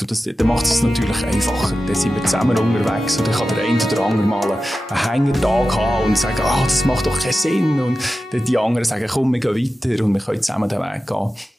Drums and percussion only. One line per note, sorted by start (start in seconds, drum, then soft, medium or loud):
0.40 kick medium
0.40 closed hi-hat soft
0.71 closed hi-hat medium
0.71 low woodblock medium
1.02 kick medium
1.02 closed hi-hat soft
1.33 closed hi-hat medium
1.48 closed hi-hat soft
1.63 kick loud
1.63 low woodblock medium
1.95 closed hi-hat medium
2.25 kick loud
2.25 clap medium
2.41 closed hi-hat soft
2.57 closed hi-hat medium
2.57 low woodblock medium
2.87 kick medium
2.87 closed hi-hat soft
3.18 closed hi-hat medium
3.49 kick loud
3.49 closed hi-hat soft
3.49 low woodblock medium
3.80 closed hi-hat medium
3.96 closed hi-hat soft
4.11 kick loud
4.42 closed hi-hat medium
4.42 low woodblock medium
4.73 kick loud
4.73 clap medium
4.89 closed hi-hat soft
5.04 closed hi-hat medium
5.35 kick medium
5.35 snare medium
5.35 open hi-hat medium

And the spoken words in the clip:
Und das, dann macht es natürlich einfacher. Dann sind wir zusammen unterwegs und dann kann der eine oder andere mal einen Hängertag haben und sagen, ah, das macht doch keinen Sinn. Und dann die anderen sagen, komm, wir gehen weiter und wir können zusammen den Weg gehen.